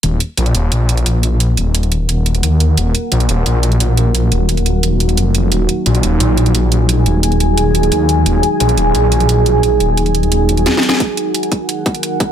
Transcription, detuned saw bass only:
\new Staff \with { instrumentName = "Detuned saw bass" } { \clef bass \time 4/4 \key ees \minor \tempo 4 = 175 ees,,8 r8 bes,,8 ees,,8 bes,,4 bes,,4~ | bes,,8 ees,,4. ees,,4 ees,4 | ees,,8 r8 bes,,8 ees,,8 bes,,4 bes,,4~ | bes,,8 ees,,4. ees,,4 f,,4 |
ees,,8 r8 bes,,8 ees,,8 bes,,4 bes,,4~ | bes,,8 ees,,4. ees,,4 ees,4 | ees,,8 r8 bes,,8 ees,,8 bes,,4 bes,,4~ | bes,,8 ees,,4. ees,,8 ees,,8 r4 |
r1 | }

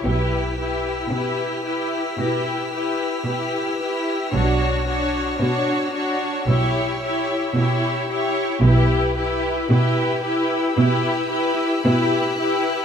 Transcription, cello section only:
\new Staff \with { instrumentName = "Cello section" } { \clef bass \time 4/4 \key e \dorian \tempo 4 = 56 b,4 b,4 b,4 b,4 | b,4 b,4 b,4 b,4 | b,4 b,4 b,4 b,4 | }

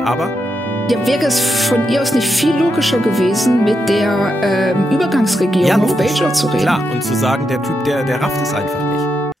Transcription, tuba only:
\new Staff \with { instrumentName = "Tuba" } { \clef bass \time 4/4 \key g \major \tempo 4 = 103 b,8 g,8 a,8 b,8 b,8 a,8 b,8 b,8 | d8 a,8 b,8 c8 b,8 g,8 d8 b,8 | d8 fis4 cis8 d4. d8 | a,8 b,4 cis8 d8 r8 d4 | }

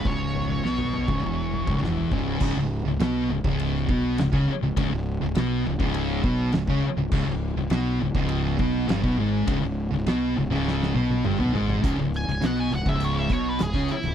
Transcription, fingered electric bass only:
\new Staff \with { instrumentName = "Fingered electric bass" } { \clef bass \time 4/4 \key cis \minor \tempo 4 = 102 cis,,4 b,,8. cis,,16 e,,8. cis,,16 e,,8 cis,,8 | cis,,16 cis,,8 cis,,16 b,,8 cis,,16 cis,,8. b,,8 cis,,16 cis,16 r16 cis,,16 | cis,,16 cis,,8 cis,,16 b,,8 cis,,16 cis,,8. b,,8 cis,,16 cis,16 r16 cis,,16 | cis,,16 cis,,8 cis,,16 b,,8 cis,,16 cis,,8. b,,8 g,,16 b,,16 gis,,8 |
cis,,16 cis,,8 cis,,16 b,,8 cis,,16 cis,,8. b,,8 g,,16 b,,16 gis,,8 | cis,,16 cis,,8 cis,,16 b,,8 cis,,16 cis,,8. b,,8 cis,,16 cis,16 r16 cis,,16 | }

